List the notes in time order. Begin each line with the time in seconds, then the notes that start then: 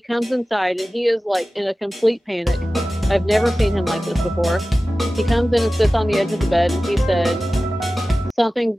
0.22 closed hi-hat
0.78 closed hi-hat
1.34 closed hi-hat
1.91 closed hi-hat
2.46 E2 B4, kick, closed hi-hat
2.61 G3 B3 E4
2.75 G3 B3 E4 E5, cross-stick, closed hi-hat
2.89 E2, closed hi-hat
3.02 G3 B3 E4, kick, closed hi-hat
3.31 E2 F#5, closed hi-hat
3.45 cross-stick, closed hi-hat
3.59 E5, kick, closed hi-hat
3.75 G3 B3 E4
3.87 E3 G3 B3 E4, cross-stick, closed hi-hat
3.91 D5
4.02 closed hi-hat
4.14 G3 B3 E4, kick, closed hi-hat
4.19 E5
4.31 E2
4.43 G3 B3 E4, closed hi-hat
4.47 E5
4.59 closed hi-hat
4.72 E2, kick, closed hi-hat
4.87 A3 C#4 E4
5.00 A3 C#4 E4, cross-stick, closed hi-hat
5.15 E2 B4, closed hi-hat
5.27 A3 C#4 E4, kick, closed hi-hat
5.57 E2 C#5, closed hi-hat
5.72 closed hi-hat
5.84 kick, closed hi-hat
5.99 A3 C#4 E4
6.12 E3 A3 C#4 E4, cross-stick, closed hi-hat
6.28 closed hi-hat
6.40 A3 C#4 E4, kick, closed hi-hat
6.56 E2
6.68 A3 C#4 E4, closed hi-hat
6.83 cross-stick, closed hi-hat
6.97 F#2 C5, kick, closed hi-hat
7.12 A3 C4 F#4
7.25 A3 C4 F#4 E5, cross-stick, closed hi-hat
7.33 E5
7.40 F#2 E5, closed hi-hat
7.49 E5, kick, closed hi-hat
7.54 A3 C4 F#4 E5
7.63 E5
7.71 E5
7.80 F#2 F#5, closed hi-hat
7.97 cross-stick, closed hi-hat
8.09 E5, kick, closed hi-hat
8.25 A3 C4 F#4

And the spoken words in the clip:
comes inside and he is like in a complete panic. I've never seen him like this before. He comes in and sits on the edge of the bed and he said, Something's